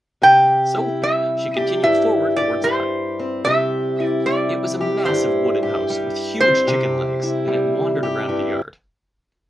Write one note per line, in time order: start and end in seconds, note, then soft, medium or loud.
0.22 1.83 C3 medium
0.22 1.56 G4 medium
0.22 0.99 G5 loud
0.77 1.83 E4 medium
1.02 2.64 G3 medium
1.02 1.58 E5 medium
1.57 2.37 G4 medium
1.57 1.80 D5 medium
1.83 3.45 G2 medium
1.83 4.00 E4 medium
1.83 2.36 E5 medium
2.36 3.46 G4 medium
2.36 2.65 D5 medium
2.64 4.26 G3 medium
2.64 3.47 C5 medium
3.19 6.42 C4 medium
3.45 5.07 C3 medium
3.45 4.80 G4 medium
3.45 4.06 E5 medium
4.00 5.08 E4 medium
4.06 4.26 D5 medium
4.26 5.89 G3 medium
4.26 5.09 D5 medium
4.81 5.62 G4 medium
5.05 6.69 G2 medium
5.05 7.23 E4 medium
5.05 5.83 C5 medium
5.63 6.68 G4 medium
5.90 7.47 G3 medium
6.40 8.62 C4 medium
6.40 7.99 C5 loud
6.67 8.29 C3 medium
6.67 8.02 G4 medium
7.23 8.28 E4 medium
7.48 8.62 G3 medium
8.03 8.62 G4 medium
8.28 8.62 G2 medium
8.28 8.62 E4 medium